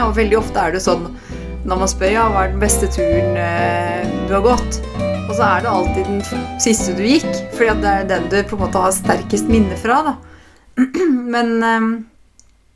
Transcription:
0.00 0.21 B1 medium
0.00 0.20 F#5 medium
0.23 0.39 B3 soft
0.23 0.39 D4 soft
0.23 0.39 G4 medium
0.39 1.12 E1 medium
0.39 0.61 E3 medium
0.39 0.62 B3 medium
0.39 0.62 D4 medium
0.39 0.62 G4 medium
0.85 0.97 E3 medium
0.85 0.97 B3 medium
0.85 0.97 D4 loud
0.85 0.97 G4 medium
1.29 2.03 B1 medium
1.29 1.53 E3 medium
1.29 1.53 B3 medium
1.29 1.53 D4 medium
1.29 1.53 G4 medium
1.76 1.87 E3 medium
1.76 1.88 B3 medium
1.76 1.88 D4 medium
1.76 1.88 G4 medium
2.04 2.20 B3 soft
2.04 2.21 D4 soft
2.04 2.20 G4 medium
2.04 2.48 E5 loud
2.21 2.94 C2 medium
2.21 2.43 C3 medium
2.21 2.43 G3 medium
2.21 2.43 A#3 medium
2.21 2.44 E4 medium
2.21 2.43 G4 medium
2.65 2.78 C3 medium
2.65 2.78 G3 loud
2.65 2.78 A#3 medium
2.65 2.78 E4 medium
2.65 2.78 G4 medium
2.65 2.98 C5 loud
2.98 3.84 D5 medium
3.11 3.85 G2 medium
3.11 3.34 C3 medium
3.11 3.34 G3 medium
3.11 3.34 A#3 medium
3.11 3.34 E4 medium
3.11 3.35 G4 medium
3.57 3.69 C3 medium
3.57 3.69 G3 medium
3.57 3.69 A#3 medium
3.57 3.70 E4 medium
3.57 3.70 G4 medium
3.87 4.02 A#3 soft
3.87 4.03 E4 soft
3.87 4.03 G4 medium
4.02 4.76 B1 medium
4.02 4.25 B2 medium
4.02 4.25 F#3 medium
4.02 4.25 A3 medium
4.02 4.25 D#4 medium
4.02 4.26 F#4 medium
4.02 4.51 B4 medium
4.48 4.61 B2 medium
4.48 4.61 F#3 medium
4.48 4.61 A3 medium
4.48 4.61 D#4 loud
4.48 4.61 F#4 loud
4.53 4.78 A4 loud
4.83 4.96 C5 medium
4.94 5.68 F#2 medium
4.94 5.16 B2 medium
4.94 5.17 F#3 medium
4.94 5.17 A3 medium
4.94 5.17 D#4 medium
4.94 5.17 F#4 medium
4.99 5.14 D5 loud
5.14 5.27 D#5 medium
5.30 5.59 D5 medium
5.40 5.52 B2 medium
5.40 5.52 F#3 medium
5.40 5.52 A3 medium
5.40 5.52 D#4 medium
5.40 5.53 F#4 medium
5.59 5.72 F#5 medium
5.70 5.85 A3 soft
5.70 5.86 D#4 soft
5.70 5.86 F#4 medium
5.74 6.01 G5 medium
5.86 6.59 E2 medium
5.86 6.08 E3 medium
5.86 6.08 B3 medium
5.86 6.08 D4 medium
5.86 6.08 G4 medium
6.04 6.19 F#5 medium
6.20 6.35 E5 medium
6.31 6.43 E3 medium
6.31 6.43 B3 medium
6.31 6.44 D4 medium
6.31 6.44 G4 loud
6.31 6.79 G5 loud
6.77 7.50 A1 medium
6.77 7.00 E3 medium
6.77 7.00 G3 medium
6.77 7.00 C4 medium
6.77 7.00 E4 medium
6.77 7.00 A4 medium
6.77 7.09 F#5 loud
7.10 7.55 E5 medium
7.23 7.35 E3 medium
7.23 7.35 G3 medium
7.23 7.35 C4 medium
7.23 7.35 E4 loud
7.23 7.35 A4 medium
7.52 7.69 C4 soft
7.52 7.69 E4 medium
7.52 7.68 A4 medium
7.52 9.03 D#5 medium
7.68 8.41 B1 medium
7.68 7.91 B2 medium
7.68 7.91 F#3 medium
7.68 7.91 A3 medium
7.68 7.91 D#4 medium
7.68 7.91 F#4 medium
8.14 8.26 B2 medium
8.14 8.26 F#3 medium
8.14 8.26 A3 medium
8.14 8.26 D#4 medium
8.14 8.26 F#4 medium
8.58 9.32 F#2 medium
8.58 8.82 B2 medium
8.58 8.82 F#3 medium
8.58 8.82 A3 medium
8.58 8.82 D#4 medium
8.58 8.82 F#4 medium
9.04 9.16 B2 medium
9.04 9.16 F#3 medium
9.04 9.17 A3 medium
9.04 9.17 D#4 medium
9.04 9.17 F#4 medium
9.32 9.50 A3 soft
9.32 9.50 D#4 soft
9.32 9.49 F#4 medium
9.49 9.77 E2 medium
9.49 9.73 E3 medium
9.49 9.74 B3 medium
9.49 9.74 D4 medium
9.49 9.74 G4 medium
9.49 9.79 B4 medium

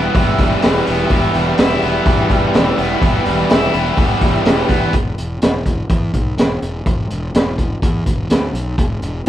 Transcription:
0.00 0.15 E3 medium
0.00 0.38 G3 medium
0.00 0.87 B3 medium
0.00 4.89 B3 medium
0.00 1.58 E4 medium
0.00 4.90 E4 medium
0.00 4.89 G4 medium
0.00 4.90 E5 medium
0.00 4.89 G5 medium
0.15 0.32 E1 medium
0.15 0.63 E3 medium
0.15 kick loud
0.15 open hi-hat medium
0.39 0.56 E1 medium
0.39 1.35 G3 medium
0.39 kick medium
0.39 open hi-hat medium
0.62 0.81 E1 medium
0.62 1.10 E3 medium
0.62 snare loud
0.62 open hi-hat medium
0.87 1.05 E1 medium
0.87 1.81 B3 medium
0.87 open hi-hat medium
1.10 1.28 E1 medium
1.10 2.05 E3 medium
1.10 kick medium
1.10 open hi-hat medium
1.34 1.52 E1 medium
1.34 2.29 G3 medium
1.34 open hi-hat medium
1.58 1.76 E1 medium
1.58 3.50 E4 medium
1.58 snare loud
1.58 open hi-hat medium
1.82 2.00 E1 medium
1.82 2.78 B3 medium
1.82 open hi-hat soft
2.06 2.23 E1 medium
2.06 2.53 E3 medium
2.06 kick loud
2.06 open hi-hat medium
2.30 2.48 E1 medium
2.30 3.25 G3 medium
2.30 kick medium
2.30 open hi-hat medium
2.54 2.72 E1 medium
2.54 3.00 E3 medium
2.54 snare loud
2.54 open hi-hat medium
2.78 2.95 E1 medium
2.78 3.73 B3 medium
2.78 open hi-hat medium
3.01 3.19 E1 loud
3.01 3.96 E3 medium
3.01 kick medium
3.01 open hi-hat medium
3.26 3.43 E1 medium
3.26 4.20 G3 medium
3.26 open hi-hat medium
3.50 3.68 E1 medium
3.50 4.70 E4 medium
3.50 snare loud
3.50 open hi-hat medium
3.74 3.92 E1 medium
3.74 4.68 B3 medium
3.74 open hi-hat medium
3.97 4.15 E1 medium
3.97 4.44 E3 medium
3.97 kick loud
3.97 open hi-hat medium
4.21 4.39 E1 medium
4.21 4.93 G3 medium
4.21 kick medium
4.21 open hi-hat medium
4.45 4.63 E1 medium
4.45 4.93 E3 medium
4.45 snare loud
4.45 open hi-hat medium
4.69 4.87 E1 medium
4.69 4.93 B3 medium
4.69 kick medium
4.69 open hi-hat medium
4.93 5.13 E1 medium
4.93 kick medium
4.93 closed hi-hat medium
5.18 5.38 E1 medium
5.18 closed hi-hat medium
5.42 5.82 E1 medium
5.42 snare loud
5.42 closed hi-hat medium
5.66 kick medium
5.66 closed hi-hat medium
5.90 6.10 E2 medium
5.90 kick loud
5.90 closed hi-hat medium
6.14 6.34 B1 medium
6.14 kick medium
6.14 closed hi-hat medium
6.38 6.58 E1 medium
6.38 snare loud
6.38 closed hi-hat medium
6.62 6.82 E1 medium
6.62 closed hi-hat medium
6.86 7.06 E1 medium
6.86 kick medium
6.86 closed hi-hat medium
7.11 7.31 E1 medium
7.11 closed hi-hat medium
7.34 7.74 E1 medium
7.34 snare loud
7.34 closed hi-hat medium
7.58 kick medium
7.58 closed hi-hat medium
7.82 8.02 E2 medium
7.82 kick medium
7.82 closed hi-hat medium
8.06 8.26 E1 medium
8.06 kick medium
8.06 closed hi-hat medium
8.30 8.50 D2 medium
8.30 snare loud
8.30 closed hi-hat medium
8.53 8.74 B1 medium
8.53 closed hi-hat medium
8.78 8.98 E1 medium
8.78 kick medium
8.78 closed hi-hat medium
9.02 9.22 E1 medium
9.02 closed hi-hat medium

